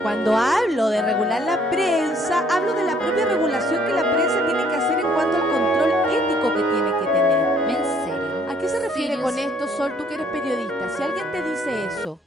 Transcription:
Already playing: bassoon F#2, french horn C#4, clarinet F#4, oboe A#4, flute A#5
0.42 french horn F#4
0.69 french horn C#4
0.95 bassoon B2, french horn F#3, oboe D#4, flute F#5
1.08 french horn B3, oboe F#4
1.21 french horn F#3, oboe D#4
1.32 french horn B3, oboe F#4, flute G#5
1.47 bassoon C#3, french horn C#4, oboe E4, clarinet A#4, flute F#5
1.59 french horn A#3, oboe C#4
1.72 french horn C#4, oboe E4
1.84 french horn A#3, oboe C#4, flute E5
1.97 bassoon D#3, french horn D#4, oboe F#4, clarinet G#4, flute G#5
2.10 french horn B3, oboe D#4
2.23 french horn D#4, oboe F#4, flute F#5
2.36 french horn B3, oboe D#4
2.48 french horn D#4, clarinet F#4, oboe F#4, flute B5
2.61 french horn B3, oboe D#4
2.74 french horn D#4, oboe F#4
2.86 french horn B3, oboe D#4
2.99 bassoon G#2, french horn G#3, oboe G#4, clarinet B4, flute D#5
3.11 french horn B3, oboe B4
3.23 french horn G#3, oboe G#4
3.37 french horn B3, oboe B4, flute E5
3.49 bassoon A#2, french horn A#3, oboe G4, clarinet A#4, flute D#5
3.62 french horn C#4, oboe A#4
3.75 french horn A#3, oboe G4
3.88 french horn C#4, oboe A#4, flute C#5
4.01 bassoon B2, french horn B3, oboe G#4, flute E5
4.14 french horn D#4, oboe B4
4.26 french horn B3, oboe G#4, flute D#5
4.40 french horn D#4, oboe B4
4.52 french horn B3, oboe G#4, flute G#5
4.65 french horn D#4, oboe B4
4.78 french horn B3, oboe G#4, flute F#5
4.91 french horn D#4, oboe B4
5.02 bassoon E2, french horn E4, clarinet G#4, oboe C#5, flute G#5
5.41 flute A#5
5.52 bassoon F#2, clarinet C#5, flute G#5
5.93 flute F#5
6.04 bassoon G2, french horn D#4, clarinet A#4, oboe A#4, flute A#5
6.42 flute B5
6.54 bassoon G#2, clarinet G#4, oboe B4, flute A#5
6.92 flute G#5
7.05 bassoon E2, french horn C#4, clarinet C#5, oboe C#5, flute E5
7.44 flute F#5
7.57 oboe G#4, clarinet B4, flute E5
7.70 flute F#5
7.82 flute G#5
8.09 bassoon F#2, french horn C#4, clarinet A#4, oboe A#4, flute A#5
8.62 flute A#4, oboe A#4, clarinet C#5
8.88 flute D#5, oboe D#5, clarinet D#5
9.14 bassoon B2, french horn D#3, clarinet B4, oboe C#5, flute C#5
9.27 french horn F#3
9.41 french horn B3
9.54 french horn D#4
9.66 bassoon B2, french horn G#3, clarinet G#4
9.80 french horn B3
9.90 french horn C#4, oboe B4, flute B4
10.05 french horn E4
10.16 bassoon A#2, french horn F#3, clarinet F#4, oboe C#5, flute C#5
10.30 french horn A#3
10.44 french horn C#4
10.56 french horn E4
10.69 bassoon A#2, french horn C#4, flute A#4, oboe A#4
10.83 french horn A#3
10.93 french horn F#3, flute C#5, oboe C#5
11.08 french horn A#3
11.20 bassoon B2, french horn D#3, flute B4, oboe B4
11.33 french horn F#3
11.46 french horn B3
11.59 french horn D#4
11.70 bassoon E2, french horn B2, clarinet G#4
11.83 french horn E3
11.95 french horn G#3, flute A#4, oboe A#4

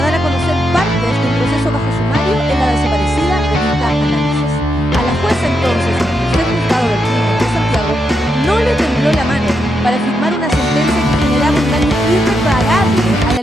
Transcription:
Already playing: distorted electric guitar F2 C3 F3
0.07 picked electric bass F1, lead electric guitar F4 F5
0.42 picked electric bass F1, lead electric guitar F4 F5
0.59 picked electric bass F1
0.77 picked electric bass A1, distorted electric guitar A2 E3 A3 C#4 E4 A4, lead electric guitar E4 E5
0.94 picked electric bass A1
1.11 picked electric bass A1, lead electric guitar C#4 C#5
1.28 picked electric bass A1
1.46 picked electric bass A1
1.82 picked electric bass A1
1.98 picked electric bass A1
2.15 picked electric bass D2, distorted electric guitar D3 A3 D4 F#4 A4, lead electric guitar D4 D5
2.33 picked electric bass D2
2.50 picked electric bass D2, lead electric guitar F#4 F#5
2.67 picked electric bass D2
2.85 picked electric bass D2, lead electric guitar G#4 G#5
3.18 picked electric bass D2, lead electric guitar G#4 G#5
3.39 picked electric bass D2
3.54 picked electric bass D2, distorted electric guitar D3 A3 D4 F#4 A4, lead electric guitar F#4 F#5
3.73 picked electric bass D2
3.90 picked electric bass D2, lead electric guitar D4 D5
4.10 picked electric bass D2
4.25 picked electric bass D2
4.61 picked electric bass D2
4.78 picked electric bass D2
4.93 picked electric bass F1, distorted electric guitar F2 C3 F3 A3 C4 F4 A4, lead electric guitar C4 C5, kick, crash
5.12 picked electric bass F1
5.29 picked electric bass F1, lead electric guitar E4 E5, snare, crash
5.47 picked electric bass F1
5.63 picked electric bass F1, lead electric guitar F4 F5, crash
5.98 picked electric bass F1, lead electric guitar F4 F5, snare, crash
6.17 picked electric bass B1
6.34 picked electric bass A1, distorted electric guitar A2 E3 A3 C#4 E4 A4, lead electric guitar E4 E5, kick, crash
6.52 picked electric bass A1
6.69 picked electric bass A1, lead electric guitar G#4 G#5, snare, crash
6.87 picked electric bass A1
7.04 picked electric bass A1, lead electric guitar A4 A5, crash
7.39 picked electric bass A1, lead electric guitar A4 A5, snare, crash
7.56 picked electric bass A1
7.74 picked electric bass D2, distorted electric guitar D3 A3 D4 F#4 A4, lead electric guitar D4 D5, kick, crash
7.91 picked electric bass D2
8.09 picked electric bass D2, lead electric guitar F#4 F#5, snare, crash
8.27 picked electric bass D2, lead electric guitar D4 D5
8.44 picked electric bass D2, crash
8.71 lead electric guitar B3 B4
8.78 picked electric bass D2, snare, crash
8.95 picked electric bass D2, lead electric guitar A3 A4
9.11 picked electric bass E1, distorted electric guitar E2 B2 E3 G#3 B3 E4 G#4, lead electric guitar G#3 G#4, kick, crash
9.30 picked electric bass E1
9.48 picked electric bass E1, snare, crash
9.66 picked electric bass E1
10.50 picked electric bass D2, distorted electric guitar D3 A3, lead electric guitar F#4 F#5, kick, crash
10.54 distorted electric guitar D4 F#4 A4
10.71 picked electric bass D3
10.84 lead electric guitar E4 E5, snare, open hi-hat
10.89 picked electric bass D2
11.06 picked electric bass B1
11.13 kick
11.19 picked electric bass D2, lead electric guitar D4 D5, kick, open hi-hat
11.40 picked electric bass D2
11.53 picked electric bass D2, lead electric guitar B3 B4, snare, open hi-hat
11.72 picked electric bass D2, lead electric guitar B3 B4
11.82 kick
11.90 picked electric bass A1, distorted electric guitar A2 E3 A3 C#4, lead electric guitar A3 A4, kick, open hi-hat
11.94 distorted electric guitar E4
12.09 picked electric bass A1
12.26 picked electric bass A1, snare, open hi-hat
12.44 picked electric bass A1
12.52 kick
12.61 picked electric bass A1, kick, open hi-hat
12.80 picked electric bass F#2
12.96 picked electric bass A1, snare, open hi-hat
13.13 picked electric bass G1, distorted electric guitar G2 D3 G3 B3 D4
13.22 kick
13.30 picked electric bass G1, lead electric guitar F#4 F#5, kick, crash

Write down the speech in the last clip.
dar a conocer partes de un proceso bajo sumario en la desaparecida revista Análisis. A la jueza entonces, en el tercer juzgado del crimen de Santiago, no le tembló la mano para firmar una sentencia que generaba un daño irreparable a la